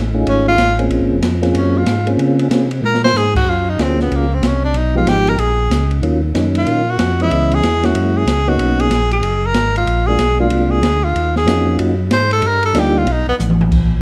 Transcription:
Already playing: A1
0.14 A3 C#4 D#4 F4 G#4
0.26 G#1 C#4, ride
0.49 F4
0.57 A1, snare, hi-hat pedal, ride
0.79 A#3 C4 C#4 F4 G#4, ride
0.89 A#1, ride
1.00 G#1
1.11 F1
1.22 F2, snare, hi-hat pedal, ride
1.42 A#3 C4 C#4 F4 G#4, snare, ride
1.54 F#2 C#4, ride
1.78 F4
1.86 G#2, snare, hi-hat pedal, ride
2.07 A#3 C4 C#4 F4 G#4, ride
2.17 C#3, ride
2.39 ride
2.50 C3 A#3 C4 C#4 F4 G#4, snare, hi-hat pedal, ride
2.71 ride
2.82 A#2 A#4, high tom
2.94 snare
3.04 C5, snare
3.14 G#2 G#4, snare, hi-hat pedal
3.35 F#4, kick, crash
3.46 F#2 F4
3.69 D#4
3.78 D2 F#3 A#3 C#4 F4 G#4, snare, hi-hat pedal, ride
3.83 C4
4.00 B3, snare
4.11 C#2, ride
4.16 A#3
4.34 C4
4.42 C2, snare, hi-hat pedal, ride
4.47 C#4
4.65 D4
4.73 B1, ride
4.78 D#4
4.95 F3 G#3 B3 D#4 F4 G4
5.05 G#1 G4, snare, hi-hat pedal, ride
5.27 A#4, ride
5.37 A#1 G#4, ride
5.70 C#2, snare, hi-hat pedal, ride
5.91 ride
6.02 D#2 D#3 F#3 A#3 C#4 F4, ride
6.35 F#2 D#3 F#3 A#3 C#4 D#4, snare, hi-hat pedal, ride
6.55 F4, ride
6.66 A#2, ride
6.91 F#4
6.99 F2, snare, hi-hat pedal, ride
7.20 E3 G#3 B3 C#4 E4 D#5, ride
7.31 C#2, ride
7.51 G#4, ride
7.63 E2, snare, hi-hat pedal, ride
7.83 F#3 G#3 A#3 C#4 E4 F#4, snare, ride
7.95 F#2, ride
8.17 G#4
8.26 C#2, snare, hi-hat pedal, ride
8.48 F#3 A#3 B3 C#4 D#4 F#4
8.58 B1, ride
8.80 G#4, ride
8.90 A#1, snare, hi-hat pedal, ride
9.11 G#4, ride
9.22 F#1, ride
9.46 A#4
9.54 G#1, snare, hi-hat pedal, ride
9.76 F4, ride
9.86 A#1, ride
10.07 F#3 G#3 A#3 D4 F4 G#4
10.19 B1, snare, hi-hat pedal, ride
10.40 F#3 G#3 A#3 D4 F4
10.50 C2, ride
10.71 G#4
10.82 D2, snare, hi-hat pedal, ride
11.04 F4
11.15 D#2, ride
11.36 G#4, snare
11.46 F2 A#3 C#4 D#4 F4 F#4, snare, hi-hat pedal, ride
11.79 F#2, ride
12.10 G#2 C5, snare, hi-hat pedal, ride
12.31 A4, ride
12.42 G2, ride
12.47 A#4
12.63 A4, ride
12.73 D2 G3 A#3 D4 D#4 F4, snare, hi-hat pedal, ride
12.80 G4
12.98 F4
13.06 B1, ride
13.12 D#4
13.27 B1 B3
13.39 A1, hi-hat pedal, mid tom
13.50 mid tom
13.61 floor tom
13.71 A#1, kick, crash

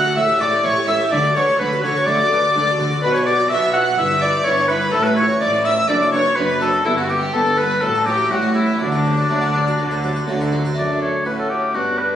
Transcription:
Already playing: D2 F#5 F#6
0.05 F#4 A4
0.15 A1 A2 A4 E5 E6
0.27 G4
0.39 A1 A2 A4 D5 D6
0.51 G4
0.63 A1 A2 A3 A4 C#5 C#6
0.75 G4
0.87 A1 A2 C#4 A4 E5 E6
0.99 G4
1.11 D2 D3 A4 D5 D6
1.24 F#4 A4
1.35 D2 D3 A4 B4 C#5 C#6
1.48 F#4 A4
1.59 D2 D3 D4 A4 B4 B5
1.72 F#4 A4
1.83 D2 D3 F#4 A4 C#5 C#6
1.96 F#4 A4
2.06 D2 D3 A3 A4 D5 D6
2.20 F#4 A4
2.31 D2 D3 A4 B4
2.44 F#4 A4
2.55 D2 D3 D4 A4
2.68 F#4 A4
2.79 D2 D3 F#4 A4
2.91 F#4 A4
3.02 B1 B2 F#4 B4 B5
3.14 F#4 C#5 C#6
3.25 F#4 G4 D5 D6
3.39 F#4
3.49 B1 B2 B3 F#4 E5 E6
3.62 F#4
3.74 B3 F#4 F#5 F#6
3.87 F#4
3.97 G1 G2 E4 E5 E6
4.11 G4
4.21 E4 A4 D5 D6
4.34 G4
4.44 G1 G2 B3 E4 C#5 C#6
4.57 G4
4.68 E4 B4 B5
4.81 G4
4.92 A1 A2 E4 A4 A5
5.03 E4 B4 B5
5.16 E4 F#4 C#5 C#6
5.29 E4
5.40 A1 A2 A3 E4 D5 D6
5.54 E4
5.65 A3 E4 E5 E6
5.77 E4
5.89 F#1 F#2 D4 D5 D6
6.02 A4
6.12 D4 B4 C#5 C#6
6.25 A4
6.36 F#1 F#2 D4 B4 B5
6.49 A4
6.61 D4 F#4 A4 A5
6.72 A4
6.85 G1 G2 B3 E4 E5
6.97 D4 F#4 F#5
7.09 B3 E4 G4 G5
7.21 D4
7.33 G1 G2 B3 A4 A5
7.46 D4
7.57 B3 B4 B5
7.70 D4
7.81 A1 A2 F#3 A4 A5
7.95 F#4
8.05 F#3 G4 G5
8.18 F#4
8.29 A1 A2 G3 F#4 F#5
8.41 C#4
8.54 G3 D4 E4 E5
8.66 C#4
8.79 D2 D3 F#3 D4 D5
8.92 F#4
9.05 F#3 G4
9.17 F#4
9.29 D2 D3 F#3 A3
9.41 F#4
9.54 F#3 D4
9.67 F#4
9.78 D2 D3 F#3
9.91 F#4
10.03 F#3 G4
10.16 F#4
10.27 D2 D3 F#3 A3
10.41 F#4
10.52 F#3 D4
10.65 F#4
10.73 A3 D4
10.77 F#2 A4 D5 A5
11.02 C#5
11.26 A2 C#4 F#4 B4 A5
11.39 A4
11.50 G4
11.74 G2 B3 D4 F#4 D6
11.98 B4

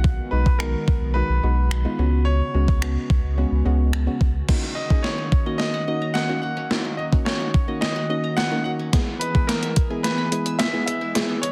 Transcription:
Already playing: B1 D#3 G#3 B3 D#4 F#4
0.04 kick
0.31 B1 G#3 B3 D#4 F#4 B4
0.46 kick
0.59 G#3 B3 D#4 F#4 A#4, finger snap
0.88 B1, kick
1.01 B1
1.14 G#3 B3 D#4 F#4 B4
1.29 B1
1.43 B1 G#3 B3 D#4 F#4
1.71 finger snap
1.85 G#3 B3 D#4 F4
1.99 C#2 C#3 G#3 B3 C#4 F#4
2.25 C#5
2.54 C#2 G#3 B3 C#4 F#4
2.68 kick
2.82 G#3 B3 C#4 F#4, finger snap
3.10 C#2, kick
3.24 C#2
3.38 G#3 B3 C#4 F#4
3.52 C#2
3.65 C#2 G#3 B3 C#4 F#4
3.93 finger snap
4.07 G#3 B3 C#4 F#4
4.21 C#2, kick
4.48 D#3 A#3 C#4 D#4 F#4, kick, snare, crash
4.63 A#3
4.75 F#3 D#5
4.90 A#3 C#4 D#4 G#4, kick
5.03 C#5, snare
5.18 D#4
5.32 C#4, kick
5.46 A#3 C#4 D#4 F#4 D#5
5.58 D#4 D#5, snare
5.74 F#5
5.87 A#3 C#4 D#4 F#4 D#5
6.02 A#5
6.14 D#3 F#5, snare
6.29 A#3 C#4 D#4 F#4
6.42 F#3 F#5
6.57 C#4
6.71 D#3 A#3 C#4 D#4 F#4, snare
6.85 A#3
6.97 F#3 D#5
7.12 A#3 C#4 D#4 F#4, kick
7.25 C#5, snare
7.41 D#4
7.54 C#4, kick
7.68 A#3 C#4 D#4 F#4 D#5
7.81 D#4 D#5, snare
7.96 F#5
8.09 A#3 C#4 D#4 F#4 D#5
8.24 A#5
8.37 D#3 F#5, snare
8.51 A#3 C#4 D#4 F#4
8.64 F#3 F#5
8.79 C#4
8.93 E3 G#3 B3 E4 G#4, kick, snare, closed hi-hat
9.07 B3
9.19 G#3 B4, closed hi-hat
9.34 G#3 B3 E4 G#4, kick
9.47 A#4, snare, closed hi-hat
9.63 E5, closed hi-hat
9.76 E4, kick, closed hi-hat
9.90 G#3 B3 E4 G#4 G#5
10.03 B4 E5, snare, closed hi-hat
10.18 B5
10.32 G#3 B3 E4 G#4 G#5, closed hi-hat
10.46 E6, closed hi-hat
10.59 E3 E5, snare, closed hi-hat
10.73 G#3 B3 E4 G#4
10.86 G#3 E5, closed hi-hat
11.01 E4
11.15 E3 G#3 B3 E4 G#4, snare, closed hi-hat
11.29 B3
11.42 G#3 C#5, closed hi-hat

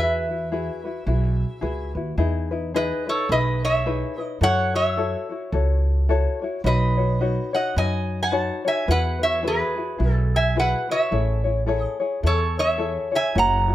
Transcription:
Already playing: E2 E4 F#4 G#4 B4 E5
0.00 B4
0.29 E4 F#4 B4
0.52 E4 F#4 G#4 B4
0.84 E4 F#4 B4
1.06 B1 E4 F#4 G#4 B4
1.61 C#2 E4 F#4 G#4 B4
1.95 D#2 E4 F#4 B4
2.18 E2 D#4 E4 G#4 B4
2.51 D#4 E4 B4
2.74 D#4 E4 G#4 B4 D#5
3.07 D#4 E4 A4 B4 C#5
3.29 B1 D#4 E4 G#4 B4 D#5
3.65 C#5 E5
3.85 D#4 E4 G#4 B4
4.18 D#4 E4 B4 D#5
4.41 F#2 E4 F#4 A4 C#5 F#5
4.73 E4 F#4 C#5 E5
4.97 E4 F#4 A4 C#5
5.30 E4 F#4 C#5
5.52 C#2 E4 F#4 A4 C#5
6.09 E4 F#4 A4 C#5
6.42 E4 F#4 C#5
6.64 B1 D#4 F#4 B4 C#5 D#5
6.97 D#4 F#4 C#5
7.21 D#4 F#4 B4 C#5
7.53 D#4 F#4 C#5 D#5 F#5
7.76 F#2 D#4 F#4 B4 C#5 D#5 G#5
8.23 F#5 G#5
8.31 D#4 F#4 B4 C#5 A5
8.65 D#4 F#4 C#5 E5 G#5
8.87 E2 E4 F#4 G#4 B4 F#5
8.92 B4
9.19 E4 F#4 B4
9.23 C#5 E5
9.42 E4 F#4 G#4 B4
9.48 G#4 B4
9.76 E4 F#4 B4
9.98 B1 E4 F#4 G#4 B4
10.13 A4
10.36 E5 G#5
10.56 E4 F#4 G#4 B4 F#5
10.60 B4
10.89 E4 F#4 B4 C#5 E5
11.11 A1 E4 G#4 A4 C#5
11.44 E4 G#4 C#5
11.66 E4 G#4 A4 C#5
11.81 D#5
12.00 E4 G#4 C#5
12.23 E2 E4 G#4 A4 C#5
12.27 C#5
12.59 C#5 E5
12.78 E4 G#4 A4 C#5
13.11 E4 G#4 C#5 E5
13.16 G#5
13.35 F#1 E4 F#4 A#4 C#5 F#5
13.39 A#5
13.68 E4 F#4 C#5

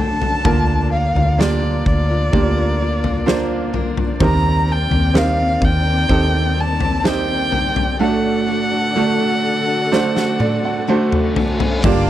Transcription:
Already playing: D2 D3 F#3 A3 D4 F#4 A4
0.00 D4 F#4 A4 A5
0.21 D4 F#4 A4, floor tom
0.44 D2 D3 A#3 D4 F4 A#4 D5, kick, floor tom
0.91 A#3 D4 F4 A#4 F5
1.15 D2 D4 F4 A#4, floor tom
1.38 D3 A#3 D4 F4 G4 A#4 D5, snare
1.62 D4 F4 A#4
1.86 D2 D5, kick
2.09 D4 F4 A#4
2.33 D2 A#3 D4 F4 G4, kick, floor tom
2.56 D4 F4 A#4
2.80 A#3 D4 F4 A#4
3.03 D4 F4 A#4, floor tom
3.26 D3 A#3 D4 F4 A#4 C5, snare
3.73 A#3 D4 F4 A#4, floor tom
3.97 floor tom
4.20 D#2 D#3 G3 C4 D#4 G4 A#4, kick, floor tom
4.25 A#5
4.67 G3 C4 G4 A#4
4.72 G5
4.91 D#2 C4 G4 A#4, floor tom
5.14 D#3 G3 C4 D#4 G4 A#4 F5, snare
5.38 C4 G4 A#4
5.62 D#2 G5, kick
5.85 C4 G4 A#4
6.09 D#2 C4 D#4 G4 A4, kick
6.32 C4 G4 A#4
6.56 G3 C4 G4 A#4
6.60 A5
6.80 C4 G4 A#4, floor tom
7.03 D#3 G3 C4 D#4 G4 A#4 C5 G5, snare
7.51 G3 C4 G4 A#4, floor tom
7.76 floor tom
7.99 A2 D3 A3 D4 F#4 A4 F#5
8.47 A3 D4 F#4 A4
8.71 D4 F#4 A4
8.95 D3 A3 D4 F#4 A4
9.19 D4 F#4 A4
9.66 D4 F#4 A4
9.92 A3 D4 F#4 C5, snare, reverse cymbal
10.15 D4 F#4 A4, snare
10.39 A3 D4 F#4 A4 D5, high tom
10.63 D4 F#4 A4 F#5
10.87 D3 A3 D4 F#4 A4 C5 A5
11.12 mid tom
11.36 A3 D4 F#4 A4, floor tom
11.60 floor tom
11.83 G1 G2 D3 G3 A#3 D4 F4 G4 A#4 D5 F5, kick, floor tom, crash

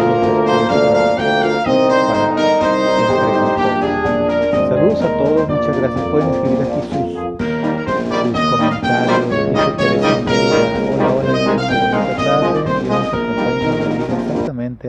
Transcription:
Already playing: D2 F3 A#3 F4 A#4
0.22 D2, concert bass drum, snare
0.45 F3 A#3 F4 C5, snare
0.59 snare
0.69 D2 D4 F5, concert bass drum, snare
0.93 F3 A#3 F4 F5
1.06 snare
1.18 D2 A#3 G5, concert bass drum, snare
1.41 F3 A#3 F4 F5, snare
1.54 snare
1.65 C2 G3 C4 D#4 D#5, concert bass drum
1.89 G3 D#4 C5, snare
2.13 G1 D#4 C5, concert bass drum, snare
2.37 G3 D#4 A#4, snare
2.49 snare
2.61 C2 C5, concert bass drum, snare
2.85 G3 D#4
2.97 snare
3.09 G1 G4, concert bass drum, snare
3.33 G3 D#4, snare
3.44 snare
3.56 A#1 G3 D4 G4, concert bass drum, crash
3.80 G3 A#3 D4 G#4, snare
4.04 A#1 D4, concert bass drum, snare
4.28 G3 A#3 D4 A#4, snare
4.41 snare
4.52 G#1 G#3 C4 D#5, concert bass drum, snare
4.75 G#3 C4 G#4
4.89 snare
5.00 D#2 D#4 A#4, concert bass drum, snare
5.24 G#3 C4, snare
5.36 C5, snare
5.47 A#1 F3 A#3 D4 D5, concert bass drum
5.72 F3 A#3 F4, snare
5.96 F2 A#3, concert bass drum, snare
6.19 F3 A#3 C4 F4, snare
6.32 snare
6.43 A#1, concert bass drum, snare
6.67 F3 A#3 D4 F4
6.91 F2 F4, concert bass drum, snare
7.15 F3 A#3 F4 G#4
7.39 D#2 A#4, concert bass drum, crash
7.62 D#3 G3 A#3 D#4, snare
7.76 A#4
7.86 A#1 C5, concert bass drum, snare
8.10 D#3 G3 A#3 D#4 D5
8.34 D#2 D#5, concert bass drum, snare
8.58 D#3 G3 A#3 D#4, snare
8.71 F5, snare
8.82 A#1 G5, concert bass drum, snare
9.06 D#3 G3 A#3 D#4 C5
9.30 C#2 C#5, concert bass drum, crash
9.54 D#3 G3 A#3 D#4 D#5, snare
9.78 C#2 C#5, concert bass drum, snare
10.02 D#3 G3 A#3 D#4 D#5
10.26 C#2 A#4, concert bass drum, snare
10.49 D#3 G3 A#3 D#4, snare
10.62 snare
10.74 C#2, concert bass drum, snare
10.97 D#3 G3 A#3 D#4
11.22 C2 C5, concert bass drum, crash
11.33 D#5
11.45 D#3 G#3 C4 D#4, snare
11.58 F5
11.69 C2 G5, concert bass drum, snare
11.93 D#3 G#3 C4 D#4 F5
12.17 C2 D#5, concert bass drum, snare
12.41 F3 G#3 C4 F4, snare
12.54 D5, snare
12.65 C2 C5, concert bass drum, snare
12.89 F3 G#3 C4 F4 D#5
13.13 A#1 A#4, concert bass drum, crash
13.36 D#3 G3 A#3 D#4 G4, snare
13.61 A#1 D#3, concert bass drum, snare
13.84 A#3 D#4 G4
13.99 D#3
14.09 A#1 F3, concert bass drum, snare
14.32 G3 A#3 D4 F4

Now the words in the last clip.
es mi respuesta para quien preguntó. Saludos a todos, muchas gracias. Pueden escribir aquí sus sus comentarios. Dice Teresa Mérida, hola, hola Guillermo, bonita tarde, Dios nos acompañe y nos bendiga. Exactamente